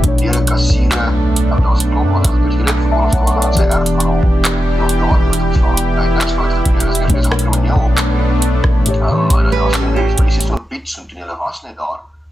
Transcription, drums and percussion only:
0.04 kick loud
0.04 closed hi-hat medium
0.18 closed hi-hat medium
0.33 closed hi-hat medium
0.47 closed hi-hat medium
0.70 kick loud
0.92 clap loud
0.92 closed hi-hat medium
1.36 closed hi-hat medium
1.58 kick loud
1.80 closed hi-hat medium
2.24 kick medium
2.24 closed hi-hat medium
2.68 clap loud
2.68 closed hi-hat medium
3.13 kick loud
3.13 closed hi-hat medium
3.27 closed hi-hat medium
3.42 closed hi-hat medium
3.57 kick loud
3.57 closed hi-hat medium
3.71 closed hi-hat medium
3.86 closed hi-hat medium
4.00 closed hi-hat medium
4.23 kick medium
4.45 clap loud
4.45 closed hi-hat medium
4.89 closed hi-hat medium
5.11 kick loud
5.33 closed hi-hat medium
5.56 kick loud
5.77 closed hi-hat medium
6.21 clap loud
6.21 closed hi-hat medium
6.65 kick medium
6.65 closed hi-hat medium
6.80 closed hi-hat medium
6.95 closed hi-hat soft
7.10 kick loud
7.10 closed hi-hat medium
7.24 closed hi-hat medium
7.32 cross-stick loud
7.39 closed hi-hat medium
7.53 closed hi-hat medium
7.76 kick medium
7.98 clap loud
7.98 closed hi-hat medium
8.42 closed hi-hat medium
8.64 kick loud
8.64 cross-stick medium
8.86 closed hi-hat medium
9.30 kick medium
9.30 closed hi-hat medium
9.74 clap loud
9.74 closed hi-hat medium
10.18 kick medium
10.18 closed hi-hat soft
10.18 open hi-hat medium
10.41 closed hi-hat medium

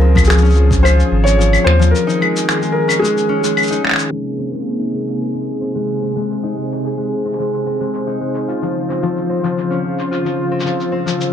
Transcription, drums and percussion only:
0.16 kick loud
0.16 claves medium
0.16 shaker medium
0.24 shaker soft
0.30 finger snap medium
0.30 shaker soft
0.38 shaker soft
0.44 shaker soft
0.46 shaker soft
0.49 shaker soft
0.51 shaker soft
0.54 shaker soft
0.56 shaker soft
0.71 kick medium
0.71 shaker medium
0.85 claves medium
0.85 shaker medium
1.00 shaker soft
1.27 shaker medium
1.41 shaker medium
1.53 claves medium
1.53 shaker soft
1.67 finger snap medium
1.82 shaker medium
1.95 shaker soft
2.09 shaker soft
2.22 claves medium
2.36 shaker medium
2.49 finger snap medium
2.49 shaker soft
2.62 shaker soft
2.89 claves medium
2.89 shaker medium
3.04 shaker medium
3.17 shaker soft
3.44 shaker medium
3.57 claves medium
3.57 shaker soft
3.62 shaker soft
3.67 shaker soft
3.72 shaker soft
3.85 finger snap soft
3.87 finger snap soft
3.89 finger snap soft
3.91 finger snap medium
3.94 finger snap medium
3.96 finger snap medium
3.96 shaker medium
4.27 shaker soft
4.53 shaker medium
4.67 shaker soft
4.80 shaker soft
5.07 shaker medium
5.21 shaker soft
5.35 shaker soft
5.62 shaker medium
5.75 shaker soft
5.90 shaker soft
6.17 shaker medium
6.31 shaker soft
6.44 shaker soft
6.72 shaker medium
6.85 shaker soft
6.99 shaker soft
7.33 shaker medium
7.40 shaker soft
7.53 shaker soft
7.81 shaker medium
7.94 shaker soft
8.08 shaker soft
8.35 shaker medium
8.49 shaker soft
8.62 shaker soft
8.90 shaker medium
9.03 shaker soft
9.17 shaker soft
9.44 shaker medium
9.58 shaker soft
9.71 shaker soft
9.99 shaker medium
10.12 shaker soft
10.26 shaker soft
10.60 shaker medium
10.67 shaker soft
10.80 shaker soft
11.07 shaker medium
11.21 shaker soft

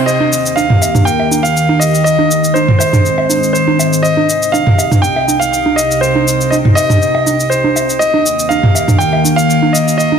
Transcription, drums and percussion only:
0.08 cabasa soft
0.20 high conga medium
0.33 cabasa medium
0.46 cabasa soft
0.57 high conga medium
0.57 cabasa soft
0.70 mid tom medium
0.82 high bongo medium
0.82 cabasa medium
0.95 mid tom medium
0.95 high conga medium
0.95 cabasa soft
1.07 cabasa soft
1.20 high bongo medium
1.31 high conga medium
1.31 cabasa medium
1.45 cabasa soft
1.57 cabasa soft
1.69 high conga medium
1.82 cabasa medium
1.95 cabasa soft
2.06 cabasa soft
2.19 high conga medium
2.31 cabasa medium
2.44 cabasa soft
2.55 high conga medium
2.55 cabasa soft
2.68 mid tom medium
2.80 high bongo medium
2.80 cabasa medium
2.93 mid tom medium
2.93 high conga medium
2.93 cabasa soft
3.06 cabasa soft
3.18 high bongo medium
3.30 high conga medium
3.30 cabasa medium
3.43 cabasa soft
3.55 cabasa soft
3.68 high conga medium
3.79 high bongo medium
3.79 cabasa medium
3.93 cabasa soft
4.05 cabasa soft
4.17 high conga medium
4.30 cabasa medium
4.43 cabasa soft
4.54 high conga medium
4.54 cabasa soft
4.67 mid tom medium
4.78 high bongo medium
4.78 cabasa medium
4.91 mid tom medium
4.91 high conga medium
4.91 cabasa soft
5.04 cabasa soft
5.16 high bongo medium
5.28 high conga medium
5.28 cabasa medium
5.42 cabasa soft
5.54 cabasa soft
5.66 high conga medium
5.78 cabasa medium
5.91 cabasa soft
6.03 cabasa soft
6.15 high conga medium
6.28 cabasa medium
6.41 cabasa soft
6.52 high conga medium
6.52 cabasa soft
6.65 mid tom medium
6.77 high bongo medium
6.77 cabasa medium
6.90 mid tom medium
6.90 high conga medium
6.90 cabasa soft
7.02 cabasa soft
7.15 high bongo medium
7.26 high conga medium
7.26 cabasa medium
7.40 cabasa soft
7.52 cabasa soft
7.64 high conga medium
7.76 high bongo medium
7.76 cabasa medium
7.90 cabasa soft
8.01 cabasa soft
8.14 high conga medium
8.26 cabasa medium
8.39 cabasa soft
8.50 high conga medium
8.50 cabasa soft
8.63 mid tom medium
8.75 high bongo medium
8.75 cabasa medium
8.88 mid tom medium
8.88 high conga medium
8.88 cabasa soft
9.01 cabasa soft
9.13 high bongo medium
9.25 high conga medium
9.25 cabasa medium
9.38 cabasa soft
9.50 cabasa soft
9.62 high conga medium
9.75 cabasa medium
9.88 cabasa soft
10.00 cabasa soft
10.12 high conga medium

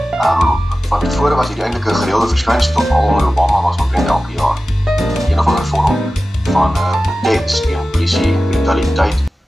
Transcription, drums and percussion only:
0.23 hi-hat pedal medium
0.23 ride medium
0.41 kick medium
0.41 ride medium
0.71 ride soft
0.83 cross-stick medium
0.83 hi-hat pedal soft
0.83 ride medium
1.01 ride soft
1.13 kick soft
1.13 ride medium
1.43 hi-hat pedal soft
1.43 ride medium
1.61 ride soft
1.72 kick soft
1.72 ride medium
1.89 ride medium
2.01 snare soft
2.01 hi-hat pedal soft
2.19 snare medium
2.31 kick medium
2.31 crash medium
2.48 snare soft
2.59 kick soft
2.59 hi-hat pedal medium
2.59 ride medium
2.78 snare medium
2.78 ride medium
3.19 kick soft
3.19 hi-hat pedal medium
3.19 ride medium
3.37 ride soft
3.48 kick soft
3.48 ride medium
3.78 kick soft
3.78 hi-hat pedal medium
3.78 ride medium
3.97 snare soft
3.97 ride soft
4.08 kick soft
4.08 ride medium
4.38 kick soft
4.38 hi-hat pedal medium
4.38 ride medium
4.57 ride soft
4.68 kick soft
4.68 ride medium
4.98 kick soft
4.98 hi-hat pedal medium
4.98 ride medium
5.08 snare soft
5.16 snare soft
5.16 ride medium
5.28 kick soft
5.46 snare soft
5.57 kick soft
5.57 hi-hat pedal soft
5.57 ride medium
5.75 ride soft
5.87 kick soft
5.87 ride medium
6.16 kick soft
6.16 hi-hat pedal medium
6.16 ride medium
6.34 kick soft
6.34 ride soft
6.45 kick soft
6.45 ride medium
6.64 kick medium
6.75 kick soft
6.75 hi-hat pedal medium
6.75 ride medium
6.93 ride soft
7.04 kick soft
7.04 ride medium
7.23 snare medium
7.34 kick soft
7.34 hi-hat pedal soft
7.34 ride medium
7.52 ride soft
7.63 kick soft
7.63 ride medium
7.94 kick soft
7.94 hi-hat pedal medium
7.94 ride medium
8.11 snare soft
8.11 ride soft
8.23 kick soft
8.23 ride medium
8.53 kick soft
8.53 hi-hat pedal medium
8.53 ride medium
8.82 kick soft
8.82 snare soft
8.82 ride medium
9.01 kick medium
9.11 kick soft
9.11 hi-hat pedal soft
9.11 ride medium

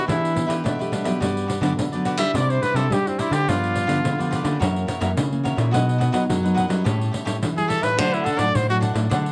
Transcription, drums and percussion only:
0.09 pandeiro medium
0.25 pandeiro soft
0.36 pandeiro medium
0.50 pandeiro medium
0.66 pandeiro medium
0.81 pandeiro soft
0.93 pandeiro medium
1.05 pandeiro medium
1.22 pandeiro medium
1.37 pandeiro soft
1.50 pandeiro medium
1.63 pandeiro medium
1.79 pandeiro medium
1.93 pandeiro soft
2.05 pandeiro medium
2.19 pandeiro medium
2.35 pandeiro medium
2.50 pandeiro soft
2.63 pandeiro medium
2.76 pandeiro medium
2.92 pandeiro medium
3.07 pandeiro soft
3.19 pandeiro medium
3.33 pandeiro medium
3.49 pandeiro medium
3.64 pandeiro soft
3.76 pandeiro medium
3.89 pandeiro medium
4.05 pandeiro medium
4.20 pandeiro soft
4.33 pandeiro medium
4.45 pandeiro medium
4.62 pandeiro medium
4.76 pandeiro soft
4.88 pandeiro medium
5.01 pandeiro medium
5.17 pandeiro medium
5.33 pandeiro soft
5.45 pandeiro medium
5.58 pandeiro medium
5.74 pandeiro medium
5.89 pandeiro soft
6.01 pandeiro medium
6.14 pandeiro medium
6.30 pandeiro medium
6.45 pandeiro soft
6.57 pandeiro medium
6.70 pandeiro medium
6.86 pandeiro medium
7.01 pandeiro soft
7.14 pandeiro medium
7.27 pandeiro medium
7.43 pandeiro medium
7.58 pandeiro soft
7.70 pandeiro medium
7.83 pandeiro medium
7.99 pandeiro medium
8.14 pandeiro soft
8.26 pandeiro medium
8.39 pandeiro medium
8.55 pandeiro medium
8.70 pandeiro soft
8.82 pandeiro medium
8.96 pandeiro medium
9.11 pandeiro medium
9.26 pandeiro soft

